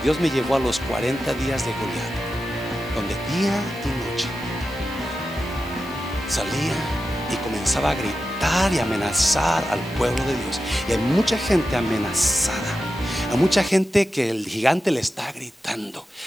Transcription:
<<
  \new Staff \with { instrumentName = "Overdriven electric guitar" } { \time 4/4 \key bes \mixolydian \tempo 4 = 158 <c' c''>4. r2 r8 | <bes bes'>4. <d' d''>4. <d' d''>4 | <d' d''>4. r2 r8 | \key c \minor <c' c''>4 <ees' ees''>4 <d' d''>8. <ees' ees''>16 <d' d''>4 |
<c' c''>4 r8 <bes bes'>8 <d' d''>4. r8 | <c' c''>4 <ees' ees''>4 <d' d''>8. <ees' ees''>16 <f' f''>8 <f' f''>8 | <ees' ees''>4. r8 <g' g''>4 r4 | <c' c''>4 <ees' ees''>4 <d' d''>8. <ees' ees''>16 <d' d''>4 |
<c' c''>4 r8 <bes bes'>8 <d' d''>4. r8 | }
  \new Staff \with { instrumentName = "Distorted electric guitar" } { \clef bass \time 4/4 \key bes \mixolydian <c g c'>8 <c g c'>8 <c g c'>8 <c g c'>8 <c g c'>8 <c g c'>8 <c g c'>8 <c g c'>8 | <bes, f bes>8 <bes, f bes>8 <bes, f bes>8 <bes, f bes>8 <bes, f bes>8 <bes, f bes>8 <bes, f bes>8 <bes, f bes>8 | <bes, f bes>8 <bes, f bes>8 <bes, f bes>8 <bes, f bes>8 <bes, f bes>8 <bes, f bes>8 <bes, f bes>8 <bes, f bes>8 | \key c \minor <c g c'>8 <c g c'>8 <c g c'>8 <c g c'>8 <f, c f>8 <f, c f>8 <f, c f>8 <f, c f>8 |
<c g c'>8 <c g c'>8 <c g c'>8 <g, d g>8 <g, d g>8 <g, d g>8 <g, d g>8 <g, d g>8 | <c g c'>8 <c g c'>8 <c g c'>8 <c g c'>8 <f, c f>8 <f, c f>8 <f, c f>8 <f, c f>8 | <c g c'>8 <c g c'>8 <c g c'>8 <g, d g>8 <g, d g>8 <g, d g>8 <g, d g>8 <g, d g>8 | <c g c'>8 <c g c'>8 <c g c'>8 <c g c'>8 <f, c f>8 <f, c f>8 <f, c f>8 <f, c f>8 |
<c g c'>8 <c g c'>8 <c g c'>8 <g, d g>8 <g, d g>8 <g, d g>8 <g, d g>8 <g, d g>8 | }
  \new Staff \with { instrumentName = "Distorted electric guitar" } { \clef bass \time 4/4 \key bes \mixolydian <c g c'>8 <c g c'>8 <c g c'>8 <c g c'>8 <c g c'>8 <c g c'>8 <c g c'>8 <c g c'>8 | <bes, f bes>8 <bes, f bes>8 <bes, f bes>8 <bes, f bes>8 <bes, f bes>8 <bes, f bes>8 <bes, f bes>8 <bes, f bes>8 | <bes, f bes>8 <bes, f bes>8 <bes, f bes>8 <bes, f bes>8 <bes, f bes>8 <bes, f bes>8 <bes, f bes>8 <bes, f bes>8 | \key c \minor <c g c'>8 <c g c'>8 <c g c'>8 <c g c'>8 <f, c f>8 <f, c f>8 <f, c f>8 <f, c f>8 |
<c g c'>8 <c g c'>8 <c g c'>8 <g, d g>8 <g, d g>8 <g, d g>8 <g, d g>8 <g, d g>8 | <c g c'>8 <c g c'>8 <c g c'>8 <c g c'>8 <f, c f>8 <f, c f>8 <f, c f>8 <f, c f>8 | <c g c'>8 <c g c'>8 <c g c'>8 <g, d g>8 <g, d g>8 <g, d g>8 <g, d g>8 <g, d g>8 | <c g c'>8 <c g c'>8 <c g c'>8 <c g c'>8 <f, c f>8 <f, c f>8 <f, c f>8 <f, c f>8 |
<c g c'>8 <c g c'>8 <c g c'>8 <g, d g>8 <g, d g>8 <g, d g>8 <g, d g>8 <g, d g>8 | }
  \new Staff \with { instrumentName = "Picked electric bass" } { \clef bass \time 4/4 \key bes \mixolydian c,4 c,4 c,8 c8 c,8 a,,8 | bes,,8 bes,,8 bes,,8 bes,,8 bes,,8 bes,,8 bes,,8 f,8 | bes,,4 bes,,4 bes,,8 bes,8 bes,,8 bes,,8 | \key c \minor c,8 g,8 c,8 e,8 f,,8 f,,8 f,,8 f,,8 |
c,8 c,8 a,,8 bes,,8 bes,,4 c,4 | c,8 g,8 c,8 c,8 f,,8 f,,8 f,,8 f,,8 | c,8 c,8 c,8 bes,,8 bes,,4 c,4 | c,8 g,8 c,8 c,8 f,,8 f,,8 f,,8 f,,8 |
c,8 c,8 a,,8 bes,,8 bes,,4 c,4 | }
  \new DrumStaff \with { instrumentName = "Drums" } \drummode { \time 4/4 <cymc bd>8 cymc8 <cymc sn>8 <cymc bd>8 <cymc bd>8 cymc8 <cymc sn>8 <cymc bd>8 | <cymc bd>8 cymc8 <cymc sn>8 <cymc bd>8 <cymc bd>8 cymc8 <cymc sn>8 <cymc bd>8 | <bd sn>4 sn8 sn8 <bd sn>4 sn8 sn8 | <cymc bd>8 bd8 <hho sn>4 <hho bd>8 bd8 <hho sn>4 |
<hho bd>8 bd8 <hho sn>4 <hho bd>8 bd8 <hho sn>4 | <cymc bd>8 bd8 <hho sn>4 <hho bd>8 bd8 <hho sn>4 | <hho bd>8 bd8 <hho sn>4 <hho bd>8 bd8 <hho sn>4 | <cymc bd>8 bd8 <hho sn>4 <hho bd>8 bd8 <hho sn>4 |
<hho bd>8 bd8 <hho sn>4 <hho bd>8 bd8 <hho sn>4 | }
>>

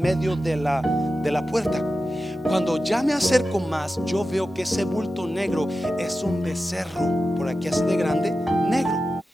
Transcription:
<<
  \new Staff \with { instrumentName = "Felt piano" } { \time 4/4 \key ges \major \tempo 4 = 79 << { f''4 ges''4 ees''4 ees''4 | des''2 r4. ees''8~ | ees''4 f''4 ees''8 f''8 g''8 a''8 | } \\ { bes'4. r8 ges'2 | bes'2 r4. a'8~ | a'4. r8 a'2 | } >> }
  \new Staff \with { instrumentName = "Felt piano" } { \time 4/4 \key ges \major ees,4 <ges bes ees'>4 <ges bes ees'>4 <ges bes ees'>4 | ges,4 <ges bes des'>4 <ges bes des'>4 <ges bes des'>4 | f,4 <f a ees'>4 <f a ees'>4 <f a ees'>4 | }
>>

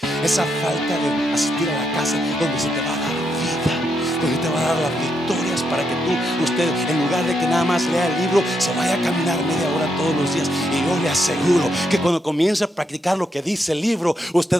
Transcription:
\new Staff \with { instrumentName = "Distorted electric guitar" } { \clef bass \time 4/4 \key d \major \tempo 4 = 80 <d a d'>8 <a d'>8 <d a d'>8 <a d'>8 <d a d'>8 <a d'>8 <d a d'>8 <a d'>8 | <e, b, e>8 <b, e>8 <e, b, e>8 <b, e>8 <e, b, e>8 <b, e>8 <e, b, e>8 <b, e>8 | <b, fis b>8 <fis b>8 <b, fis b>8 <fis b>8 <b, fis b>8 <fis b>8 <b, fis b>8 <fis b>8 | <fis, cis fis>8 <cis fis>8 <fis, cis fis>8 <cis fis>8 <fis, cis fis>8 <cis fis>8 <fis, cis fis>8 <cis fis>8 | }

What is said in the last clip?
esa falta de asistir a la casa donde se te va a dar vida, donde te va a dar las victorias para que tú, usted, en lugar de que nada más lea el libro, se vaya a caminar media hora todos los días. Y yo le aseguro que cuando comience a practicar lo que dice el libro, usted